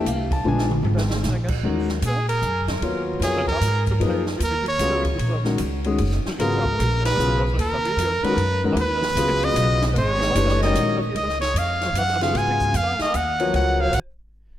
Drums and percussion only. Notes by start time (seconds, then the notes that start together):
0.06 hi-hat pedal, ride
0.31 kick, ride
0.45 mid tom
0.58 snare
0.71 mid tom
0.85 floor tom
0.98 snare
1.11 snare
1.23 snare, hi-hat pedal
1.48 kick, crash
1.89 snare
2.02 hi-hat pedal, ride
2.29 ride
2.42 hi-hat pedal
2.68 snare, ride
2.82 ride
3.22 snare, hi-hat pedal, ride
3.48 kick, ride
3.61 hi-hat pedal, ride
3.87 kick, ride
4.01 ride
4.26 snare
4.40 hi-hat pedal, ride
4.66 ride
4.79 hi-hat pedal, ride
5.05 kick, ride
5.19 ride
5.45 snare
5.58 hi-hat pedal, ride
5.84 ride
5.98 ride
6.12 snare
6.26 snare
6.39 ride
6.65 kick
6.80 hi-hat pedal, ride
7.05 snare, ride
7.20 hi-hat pedal
7.59 ride
7.85 ride
7.98 hi-hat pedal, ride
8.24 ride
8.38 ride
8.77 ride
9.02 snare
9.17 hi-hat pedal, ride
9.43 ride
9.56 hi-hat pedal, ride
9.82 snare, ride
9.96 ride
10.21 snare
10.35 hi-hat pedal, ride
10.49 snare
10.62 snare
10.75 hi-hat pedal, ride
11.16 ride
11.29 snare
11.41 snare, ride
11.56 hi-hat pedal, ride
11.81 snare, ride
11.95 hi-hat pedal, ride
12.08 snare
12.21 snare, ride
12.35 ride
12.60 kick
12.74 hi-hat pedal, ride
12.99 snare, ride
13.14 hi-hat pedal, ride
13.39 ride
13.54 ride
13.93 hi-hat pedal, ride